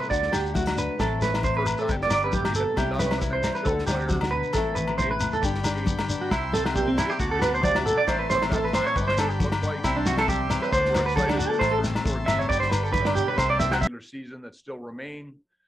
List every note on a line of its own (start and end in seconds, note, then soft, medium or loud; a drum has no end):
0.00 0.11 C3 medium
0.00 0.11 G3 medium
0.00 0.11 E4 medium
0.00 0.10 B4 medium
0.00 shekere soft
0.10 0.29 D2 medium
0.10 0.99 D3 medium
0.10 0.32 D4 medium
0.10 0.54 F#4 medium
0.10 0.32 D5 medium
0.10 kick medium
0.10 shekere medium
0.22 snare soft
0.32 0.87 D2 medium
0.32 0.75 D4 medium
0.32 0.54 G4 medium
0.32 snare medium
0.32 muted conga soft
0.32 low agogo medium
0.32 shekere medium
0.46 shekere soft
0.54 0.97 A3 medium
0.54 0.66 E4 medium
0.54 0.77 F#4 medium
0.54 kick medium
0.54 snare soft
0.54 high conga medium
0.54 shekere medium
0.66 0.99 F#4 soft
0.66 snare medium
0.66 low agogo medium
0.76 0.97 D4 medium
0.76 0.99 B4 medium
0.76 shekere medium
0.98 1.72 A1 medium
0.98 1.88 A2 medium
0.98 1.20 A3 medium
0.98 1.86 C4 medium
0.98 1.41 E4 medium
0.98 1.21 A4 medium
0.98 kick medium
0.98 snare medium
0.98 muted conga soft
0.98 high conga medium
0.98 low agogo medium
0.98 shekere medium
1.21 1.66 A3 medium
1.21 1.43 B4 medium
1.21 snare medium
1.21 shekere medium
1.34 snare medium
1.34 low agogo medium
1.34 shekere soft
1.42 1.85 E3 medium
1.42 1.88 E4 medium
1.42 1.56 C5 medium
1.42 kick medium
1.42 high conga medium
1.42 low conga medium
1.42 shekere medium
1.57 1.78 B4 medium
1.65 1.87 A3 medium
1.65 muted conga soft
1.65 low agogo medium
1.65 shekere medium
1.78 1.89 A4 medium
1.78 shekere soft
1.88 2.07 G1 medium
1.88 2.75 G2 medium
1.88 2.10 B3 medium
1.88 2.75 D4 medium
1.88 2.76 G4 medium
1.88 muted clean electric guitar stroke medium
1.88 kick medium
1.88 muted conga soft
1.88 shekere medium
2.01 2.12 D5 medium
2.01 snare soft
2.10 2.65 G1 medium
2.10 2.75 B3 medium
2.10 2.24 D5 medium
2.10 snare medium
2.10 low agogo medium
2.10 shekere loud
2.22 2.33 B4 medium
2.22 shekere soft
2.32 2.55 A2 medium
2.32 2.55 G4 medium
2.32 kick medium
2.32 high conga medium
2.32 shekere medium
2.45 snare medium
2.45 low agogo medium
2.54 2.76 B2 medium
2.54 2.77 A4 medium
2.54 shekere medium
2.77 3.49 C2 medium
2.77 3.21 C3 medium
2.77 2.99 G3 medium
2.77 3.64 C4 medium
2.77 3.21 E4 medium
2.77 2.99 G4 medium
2.77 kick medium
2.77 snare medium
2.77 low agogo medium
2.77 shekere medium
2.99 3.43 G3 medium
2.99 3.21 B4 medium
2.99 snare medium
2.99 high conga medium
2.99 shekere medium
3.11 snare medium
3.11 low agogo medium
3.11 shekere soft
3.21 3.63 E3 medium
3.21 3.66 E4 medium
3.21 kick medium
3.21 snare soft
3.21 high conga medium
3.21 shekere medium
3.33 3.54 C5 medium
3.43 3.66 G3 medium
3.43 snare medium
3.43 low agogo medium
3.43 shekere medium
3.55 3.65 B4 medium
3.55 shekere soft
3.65 3.84 D2 medium
3.65 4.55 D3 medium
3.65 3.89 D4 medium
3.65 4.53 F#4 medium
3.65 3.86 A4 medium
3.65 kick medium
3.65 muted conga soft
3.65 shekere medium
3.78 snare soft
3.87 4.42 D2 medium
3.87 4.53 D4 medium
3.87 4.08 G4 medium
3.87 snare medium
3.87 muted conga soft
3.87 low agogo medium
3.87 shekere medium
4.00 shekere soft
4.09 4.32 C3 medium
4.09 4.31 F#4 medium
4.09 kick medium
4.09 snare soft
4.09 high conga medium
4.09 shekere medium
4.21 snare medium
4.21 low agogo medium
4.31 4.55 B2 medium
4.31 4.53 B4 medium
4.31 low conga medium
4.43 shekere soft
4.53 5.26 A1 medium
4.53 5.43 A2 medium
4.53 4.77 A3 medium
4.53 5.41 C4 medium
4.53 4.75 A4 medium
4.53 kick medium
4.53 snare soft
4.53 muted conga soft
4.53 high conga medium
4.53 low agogo medium
4.53 shekere medium
4.58 4.98 E4 medium
4.75 4.97 B4 medium
4.75 high tom soft
4.75 shekere medium
4.87 high tom soft
4.87 low agogo medium
4.87 shekere soft
4.98 5.41 E3 medium
4.98 5.43 E4 medium
4.98 5.10 C5 medium
4.98 kick medium
4.98 mid tom medium
4.98 high conga medium
4.98 low conga medium
4.98 shekere medium
5.11 5.32 B4 medium
5.20 5.41 A3 medium
5.20 floor tom medium
5.20 muted conga soft
5.20 low agogo medium
5.20 shekere medium
5.33 5.43 A4 medium
5.33 floor tom medium
5.33 shekere soft
5.41 6.14 G1 medium
5.41 6.28 G2 medium
5.41 6.07 D3 medium
5.41 5.85 B3 medium
5.41 5.62 D4 medium
5.41 6.30 G4 medium
5.41 6.30 D5 medium
5.41 7.18 G5 medium
5.41 6.30 B5 medium
5.41 kick medium
5.41 shekere medium
5.55 snare soft
5.63 6.08 D4 medium
5.63 snare medium
5.63 low agogo medium
5.63 shekere loud
5.77 shekere soft
5.86 6.28 B3 medium
5.86 kick medium
5.86 high conga medium
5.86 shekere medium
5.99 snare medium
5.99 low agogo medium
6.08 6.31 D3 medium
6.08 6.29 D4 medium
6.08 shekere loud
6.21 6.31 F#4 medium
6.30 7.03 C2 medium
6.30 6.97 C3 medium
6.30 6.53 E4 medium
6.30 7.19 E5 medium
6.30 7.18 C6 medium
6.30 kick medium
6.30 snare medium
6.30 low agogo medium
6.30 shekere medium
6.52 6.95 C4 medium
6.52 6.65 A4 loud
6.52 snare medium
6.52 high conga medium
6.52 shekere medium
6.65 6.75 F#4 medium
6.65 snare medium
6.65 low agogo medium
6.74 7.19 G3 medium
6.74 6.87 G4 medium
6.74 kick medium
6.74 high conga medium
6.74 shekere medium
6.88 6.97 C4 medium
6.96 7.16 E3 medium
6.96 7.17 C4 medium
6.96 7.10 E4 medium
6.96 snare medium
6.96 low agogo medium
6.96 shekere medium
7.10 7.19 G4 medium
7.10 shekere soft
7.18 7.91 D2 medium
7.18 8.07 D3 medium
7.18 7.31 F#4 medium
7.18 8.08 F#5 medium
7.18 8.95 A5 medium
7.18 8.08 D6 medium
7.18 kick medium
7.18 muted conga soft
7.18 shekere medium
7.31 7.41 A4 medium
7.39 8.04 F#4 medium
7.39 7.53 B4 loud
7.39 snare medium
7.39 low agogo medium
7.39 shekere medium
7.54 7.64 C5 medium
7.54 shekere soft
7.63 7.84 C3 medium
7.63 7.76 D5 loud
7.63 kick medium
7.63 snare soft
7.63 high conga medium
7.63 shekere medium
7.75 7.85 F#4 medium
7.75 snare medium
7.75 low agogo medium
7.84 8.07 B2 medium
7.84 7.97 A4 medium
7.84 shekere medium
7.98 8.07 D5 medium
8.07 8.79 A1 medium
8.07 8.96 A2 medium
8.07 8.72 E3 medium
8.07 8.51 A3 medium
8.07 8.29 C4 medium
8.07 8.97 E4 medium
8.07 8.19 C5 medium
8.07 8.96 E5 medium
8.07 8.96 C6 medium
8.07 kick medium
8.07 snare medium
8.07 muted conga soft
8.07 low agogo medium
8.07 shekere medium
8.19 8.29 B4 medium
8.30 8.73 C4 medium
8.30 8.42 C5 medium
8.30 snare medium
8.30 low conga medium
8.30 shekere medium
8.42 snare medium
8.42 low agogo medium
8.51 8.94 A3 medium
8.51 8.64 A4 medium
8.51 kick medium
8.51 snare soft
8.51 high conga medium
8.51 low conga medium
8.51 shekere medium
8.64 8.74 B4 medium
8.73 8.93 E3 medium
8.73 8.94 C4 medium
8.73 8.86 C5 medium
8.73 snare medium
8.73 muted conga soft
8.73 low agogo medium
8.73 shekere medium
8.87 8.96 C#5 medium
8.87 shekere soft
8.95 9.67 G1 loud
8.95 9.82 G2 medium
8.95 9.07 B4 medium
8.95 9.84 D5 medium
8.95 10.71 G5 medium
8.95 9.83 B5 medium
8.95 kick medium
8.95 muted conga soft
8.95 shekere medium
9.08 9.18 C5 medium
9.08 snare soft
9.18 9.62 D4 medium
9.18 9.30 A4 medium
9.18 snare medium
9.18 muted conga soft
9.18 low agogo medium
9.18 shekere medium
9.30 9.40 G4 medium
9.30 shekere soft
9.40 9.82 B3 medium
9.40 9.53 F#4 medium
9.40 kick medium
9.40 snare soft
9.40 high conga medium
9.40 shekere medium
9.52 snare medium
9.52 low agogo medium
9.62 9.84 D3 medium
9.62 9.82 D4 medium
9.62 shekere medium
9.84 10.56 C2 loud
9.84 10.50 C3 medium
9.84 10.48 E3 medium
9.84 10.27 G3 medium
9.84 10.06 C4 medium
9.84 9.96 E4 medium
9.84 10.73 E5 medium
9.84 10.72 C6 medium
9.84 kick medium
9.84 snare medium
9.84 low agogo medium
9.84 shekere medium
9.96 10.06 D4 medium
10.06 10.49 C4 medium
10.06 10.18 F#4 medium
10.06 snare medium
10.06 high conga medium
10.06 shekere medium
10.18 10.28 A4 loud
10.18 snare medium
10.18 low agogo medium
10.28 10.73 G3 medium
10.28 10.60 G4 medium
10.28 kick medium
10.28 high conga medium
10.28 shekere medium
10.49 10.70 E3 medium
10.49 10.70 C4 medium
10.49 snare medium
10.49 muted conga soft
10.49 low agogo medium
10.49 shekere medium
10.62 10.72 B4 medium
10.62 shekere soft
10.71 11.44 D2 medium
10.71 11.61 D3 medium
10.71 11.04 C5 medium
10.71 11.60 F#5 medium
10.71 12.47 A5 medium
10.71 11.60 D6 medium
10.71 kick medium
10.71 muted conga soft
10.71 shekere medium
10.85 snare soft
10.94 11.59 F#4 medium
10.94 snare medium
10.94 low agogo medium
10.94 shekere medium
11.06 11.16 B4 medium
11.06 shekere soft
11.16 11.37 D4 medium
11.16 11.28 A4 medium
11.16 kick medium
11.16 snare soft
11.16 high conga medium
11.16 shekere medium
11.28 11.38 D4 medium
11.28 snare medium
11.28 low agogo medium
11.37 11.58 A3 medium
11.37 11.58 D4 medium
11.37 11.49 F#4 medium
11.37 shekere medium
11.49 11.60 A4 medium
11.49 shekere soft
11.59 11.97 A1 medium
11.59 12.50 A2 medium
11.59 11.72 C5 medium
11.59 12.48 E5 medium
11.59 12.49 C6 medium
11.59 kick medium
11.59 snare medium
11.59 low agogo medium
11.59 shekere medium
11.71 11.78 A4 medium
11.84 12.26 C4 medium
11.84 snare medium
11.84 low conga medium
11.84 shekere medium
11.95 snare medium
11.95 low agogo medium
11.95 shekere soft
12.05 12.25 A1 medium
12.05 12.47 A3 medium
12.05 kick medium
12.05 high conga medium
12.05 low conga medium
12.05 shekere medium
12.26 12.47 G1 medium
12.26 12.47 E3 medium
12.26 12.47 C4 medium
12.26 12.39 E5 medium
12.26 snare medium
12.26 muted conga soft
12.26 low agogo medium
12.26 shekere medium
12.39 12.48 C#5 medium
12.39 shekere soft
12.48 13.21 G1 medium
12.48 13.35 G2 medium
12.48 13.38 D3 medium
12.48 13.36 B3 medium
12.48 12.72 D4 medium
12.48 13.37 G4 medium
12.48 12.60 D5 medium
12.48 13.37 D5 medium
12.48 13.87 G5 medium
12.48 13.37 B5 medium
12.48 kick medium
12.48 muted conga soft
12.48 shekere medium
12.60 12.70 C5 medium
12.60 snare soft
12.70 12.83 B4 medium
12.70 snare medium
12.70 muted conga soft
12.70 low agogo medium
12.70 shekere medium
12.83 12.92 A4 medium
12.83 shekere soft
12.92 13.15 A2 medium
12.92 13.05 B4 loud
12.92 kick medium
12.92 snare soft
12.92 high conga medium
12.92 shekere medium
13.05 13.15 D4 medium
13.05 snare medium
13.05 low agogo medium
13.15 13.38 B2 medium
13.15 13.27 G4 medium
13.15 shekere loud
13.28 13.38 B4 medium
13.37 13.87 C2 loud
13.37 13.87 C3 medium
13.37 13.49 C5 medium
13.37 13.87 E5 medium
13.37 13.87 C6 medium
13.37 kick medium
13.37 snare medium
13.37 low agogo medium
13.37 shekere medium
13.50 13.59 D5 medium
13.60 13.87 C4 medium
13.60 13.72 E5 loud
13.60 snare medium
13.60 high conga medium
13.60 shekere medium
13.71 13.81 F#5 loud
13.71 snare medium
13.71 low agogo medium
13.81 13.87 G3 medium
13.81 13.87 E5 medium
13.81 kick medium
13.81 snare soft
13.81 high conga medium
13.81 shekere medium